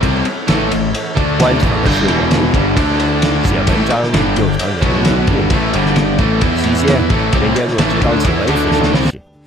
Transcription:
<<
  \new Staff \with { instrumentName = "Tonewheel organ" } { \time 4/4 \key a \mixolydian \tempo 4 = 131 <cis' e' a' cis''>2~ <cis' e' a' cis''>8 <a d' a' d''>4 r8 | r8 <b e' b' e''>4 r8 <d' a' d'' a''>4. <d' g' d'' g''>8~ | <d' g' d'' g''>2~ <d' g' d'' g''>8 <b fis' b' fis''>4 r8 | r8 <d' g' d'' g''>4 r8 <b e' b' e''>4. <cis' e' a' cis''>8~ |
<cis' e' a' cis''>2~ <cis' e' a' cis''>8 <a d' a' d''>4 r8 | }
  \new Staff \with { instrumentName = "Distorted electric guitar" } { \clef bass \time 4/4 \key a \mixolydian <c g c'>8 r8 <a, e a>8 <a, e>8 r8 <d a d'>4 <a, e a>8 | <g, d g>8 <e, b, e>4 <g, d g>8 <d a d'>4. <g, d g>8 | <a, e a>8 r8 <g, d g>8 <g, d>8 r8 <b, fis b>4 <g, d g>8 | <a, e a>8 <g, d g>4 <a, e a>8 <e b e'>4. <a, e a>8 |
<c g c'>8 r8 <a, e a>8 <d a d'>8 <e b e'>8 <d a d'>4 <c g c'>8 | }
  \new Staff \with { instrumentName = "Overdriven electric guitar" } { \clef bass \time 4/4 \key a \mixolydian <c g c'>8 r8 <a, e a>8 <a, e>8 r8 <d a d'>4 <a, e a>8 | <g, d g>8 <e, b, e>4 <g, d g>8 <d a d'>4. <g, d g>8 | <a, e a>8 r8 <g, d g>8 <g, d>8 r8 <b, fis b>4 <g, d g>8 | <a, e a>8 <g, d g>4 <a, e a>8 <e b e'>4. <a, e a>8 |
<c g c'>8 r8 <a, e a>8 <d a d'>8 <e b e'>8 <d a d'>4 <c g c'>8 | }
  \new Staff \with { instrumentName = "Picked electric bass" } { \clef bass \time 4/4 \key a \mixolydian c,8 r8 a,,8 a,,8 r8 d,4 a,,8 | g,,8 e,,4 g,,8 d,4. g,,8 | a,,8 r8 g,,8 g,,8 r8 b,,4 g,,8 | a,,8 g,,4 a,,8 e,4. a,,8 |
c,8 r8 a,,8 d,8 e,8 d,4 c,8 | }
  \new DrumStaff \with { instrumentName = "Drums" } \drummode { \time 4/4 <bd cymr>8 cymr8 <cymr sn>8 cymr8 cymr8 <bd cymr>8 <cymr sn>8 <bd cymr>8 | <cymc bd>8 cymr8 <cymr sn>8 <bd cymr>8 <bd cymr>8 cymr8 <cymr sn>8 <bd cymr>8 | <bd cymr>8 cymr16 sn16 <cymr sn>8 cymr8 cymr8 <bd cymr>8 <cymr sn>8 <bd cymr>8 | <bd cymr>8 cymr16 sn16 <cymr sn>8 <bd cymr>8 <bd cymr>8 cymr8 <cymr sn>8 <bd cymr>8 |
<bd cymr>8 cymr16 sn16 <cymr sn>8 <bd cymr>8 <bd cymr>8 cymr8 sn16 sn16 sn16 sn16 | }
>>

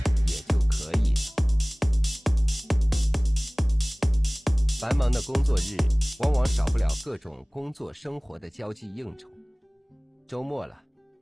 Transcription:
\new DrumStaff \with { instrumentName = "Drums" } \drummode { \time 4/4 \tempo 4 = 136 <hh bd>16 hh16 hho16 hh16 <hh bd>16 hh16 hho16 hh16 <hh bd>16 hh16 hho16 hh16 <hh bd>16 hh16 hho16 hh16 | <hh bd>16 hh16 hho16 hh16 <hh bd>16 hh16 hho16 hh16 <hh bd>16 hh16 <hho bd>16 hh16 <hh bd>16 hh16 hho16 hh16 | <hh bd>16 hh16 hho16 hh16 <hh bd>16 hh16 hho16 hh16 <hh bd>16 hh16 hho16 hh16 <hh bd>16 hh16 hho16 hh16 | <hh bd>16 hh16 hho16 hh16 <hh bd>16 hh16 hho16 hh16 <hh bd>16 hh16 <hho bd>16 hh16 <hh bd>16 hh16 hho16 hh16 |
r4 r4 r4 r4 | r4 r4 r4 r4 | }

